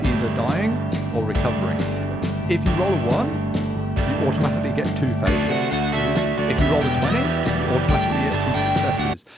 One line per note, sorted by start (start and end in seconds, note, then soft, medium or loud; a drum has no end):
0.03 0.22 G1 medium
0.03 0.46 G3 medium
0.03 0.48 A3 medium
0.03 0.49 D4 medium
0.03 0.48 G4 medium
0.03 kick loud
0.03 closed hi-hat medium
0.26 0.44 G1 medium
0.48 0.66 G1 medium
0.48 0.90 G3 medium
0.48 0.91 A3 medium
0.48 0.92 D4 medium
0.48 0.91 G4 medium
0.48 snare medium
0.48 closed hi-hat medium
0.70 0.88 G1 medium
0.91 1.09 G1 medium
0.91 1.13 G3 medium
0.91 1.12 A3 medium
0.91 1.12 D4 medium
0.91 1.11 G4 medium
0.91 snare medium
0.91 closed hi-hat medium
1.12 1.31 G1 medium
1.12 1.33 A3 soft
1.12 1.34 D4 soft
1.12 1.34 G4 soft
1.33 1.53 G1 medium
1.33 1.76 G3 medium
1.33 1.78 A3 medium
1.33 1.78 D4 medium
1.33 1.78 G4 medium
1.33 kick medium
1.33 closed hi-hat medium
1.57 1.74 G1 medium
1.77 2.14 G1 medium
1.77 2.20 G3 medium
1.77 2.22 A3 medium
1.77 2.23 D4 medium
1.77 2.23 G4 medium
1.77 snare medium
1.77 closed hi-hat medium
2.21 2.40 G1 medium
2.21 2.44 G3 medium
2.21 2.44 A3 medium
2.21 2.43 D4 medium
2.21 2.41 G4 medium
2.21 snare medium
2.21 closed hi-hat medium
2.42 2.62 G1 medium
2.42 2.65 A3 soft
2.42 2.65 D4 soft
2.42 2.65 G4 soft
2.65 2.84 G1 medium
2.65 3.07 G3 medium
2.65 3.09 A3 medium
2.65 3.10 D4 medium
2.65 3.09 G4 medium
2.65 kick loud
2.65 closed hi-hat medium
2.88 3.05 G1 medium
3.09 3.27 G1 medium
3.09 3.31 G3 medium
3.09 3.31 A3 medium
3.09 3.31 D4 medium
3.09 3.30 G4 medium
3.09 snare medium
3.09 closed hi-hat medium
3.31 3.49 G1 medium
3.31 3.53 A3 soft
3.31 3.53 D4 soft
3.31 3.53 G4 medium
3.53 3.71 G1 medium
3.53 3.75 G3 medium
3.53 3.75 A3 medium
3.53 3.76 D4 medium
3.53 3.74 G4 medium
3.53 snare medium
3.53 closed hi-hat medium
3.75 3.92 G1 medium
3.75 3.97 A3 soft
3.75 3.97 D4 soft
3.75 3.97 G4 soft
3.97 4.14 G1 medium
3.97 4.38 G3 medium
3.97 4.38 A3 medium
3.97 4.39 D4 medium
3.97 4.39 G4 medium
3.97 kick medium
3.97 closed hi-hat medium
4.18 4.36 G1 medium
4.39 4.75 G1 medium
4.39 4.62 G3 medium
4.39 4.62 A3 medium
4.39 4.61 D4 medium
4.39 4.60 G4 medium
4.39 snare medium
4.39 closed hi-hat medium
4.61 4.82 A3 soft
4.61 4.83 D4 soft
4.61 4.83 G4 medium
4.82 5.02 G1 medium
4.82 5.05 G3 medium
4.82 5.05 A3 medium
4.82 5.05 D4 medium
4.82 5.04 G4 medium
4.82 snare medium
4.82 closed hi-hat medium
5.05 5.23 G1 medium
5.05 5.25 A3 soft
5.05 5.26 D4 soft
5.05 5.27 G4 soft
5.25 5.46 D2 medium
5.25 5.68 D3 medium
5.25 5.69 A3 medium
5.25 5.69 D4 medium
5.25 6.12 F#4 medium
5.25 5.71 F#4 medium
5.25 6.13 A4 medium
5.25 5.47 D5 medium
5.25 kick loud
5.25 crash loud
5.30 6.14 D5 medium
5.49 5.67 C3 medium
5.49 5.71 A3 medium
5.49 5.72 D4 medium
5.49 5.72 F#4 medium
5.49 5.71 F#5 medium
5.69 5.90 D2 medium
5.69 6.13 D3 medium
5.69 6.13 A3 medium
5.69 6.14 D4 medium
5.69 6.15 F#4 medium
5.69 5.94 F#5 loud
5.69 closed hi-hat medium
5.92 6.12 D2 medium
5.92 6.15 D3 medium
5.92 6.15 A3 medium
5.92 6.16 D4 medium
5.92 6.16 F#4 loud
5.92 6.33 E5 medium
6.14 6.33 D2 medium
6.14 6.58 D3 medium
6.14 6.58 A3 medium
6.14 6.58 D4 medium
6.14 6.58 F#4 medium
6.14 6.59 F#4 medium
6.14 6.59 A4 soft
6.14 6.59 D5 medium
6.14 snare medium
6.14 closed hi-hat medium
6.38 6.55 D2 medium
6.38 6.58 A3 medium
6.38 6.58 D4 medium
6.38 6.57 F#4 medium
6.38 6.58 D5 medium
6.55 6.77 E1 medium
6.55 7.01 E2 medium
6.55 7.02 B2 medium
6.55 7.00 E3 medium
6.55 7.01 G3 medium
6.55 7.84 G4 medium
6.55 7.86 B4 medium
6.55 kick loud
6.55 closed hi-hat medium
6.59 7.01 B3 medium
6.59 7.03 G4 medium
6.59 7.87 E5 medium
6.59 6.82 E5 loud
6.81 6.99 E1 medium
6.81 7.00 E3 medium
6.81 7.02 G3 medium
6.81 7.02 B3 medium
6.81 7.03 G4 medium
6.81 7.03 G5 loud
7.01 7.20 E1 medium
7.01 7.23 E3 medium
7.01 7.23 G3 medium
7.01 7.22 B3 medium
7.01 7.22 G4 medium
7.01 7.50 E5 medium
7.01 closed hi-hat medium
7.23 7.42 E2 medium
7.23 7.68 E2 medium
7.23 7.68 B2 medium
7.23 7.43 E3 soft
7.23 7.44 G3 soft
7.23 7.45 B3 soft
7.23 7.45 G4 soft
7.44 7.63 E1 medium
7.44 7.67 E3 medium
7.44 7.67 G3 medium
7.44 7.67 B3 medium
7.44 7.65 G4 medium
7.44 snare medium
7.44 closed hi-hat medium
7.50 7.64 D5 medium
7.66 7.85 F#1 medium
7.66 7.89 E3 soft
7.66 7.88 G3 soft
7.66 7.89 B3 soft
7.66 7.89 G4 medium
7.85 8.07 G1 loud
7.85 8.31 G3 medium
7.85 9.14 G4 medium
7.85 9.14 A4 medium
7.85 kick loud
7.85 closed hi-hat medium
7.90 8.31 A3 medium
7.90 8.32 D4 medium
7.90 8.33 G4 medium
7.90 9.14 D5 medium
7.90 8.10 G5 medium
8.10 8.28 E2 medium
8.10 8.32 A3 medium
8.10 8.32 D4 medium
8.10 8.33 G4 medium
8.10 8.33 A5 medium
8.31 8.50 G1 loud
8.31 8.54 G3 medium
8.31 8.54 A3 medium
8.31 8.53 D4 medium
8.31 8.51 G4 medium
8.31 8.54 A5 medium
8.31 closed hi-hat medium
8.53 8.73 G1 medium
8.53 8.74 G3 medium
8.53 8.75 A3 soft
8.53 8.76 D4 soft
8.53 8.75 G4 medium
8.53 8.95 G5 loud
8.75 8.94 G1 medium
8.75 8.97 G3 medium
8.75 8.97 A3 medium
8.75 8.96 D4 medium
8.75 8.95 G4 medium
8.75 snare medium
8.75 closed hi-hat medium
8.96 9.14 D2 medium
8.96 9.14 A3 soft
8.96 9.14 D4 soft
8.96 9.14 G4 soft
8.96 9.14 F#5 medium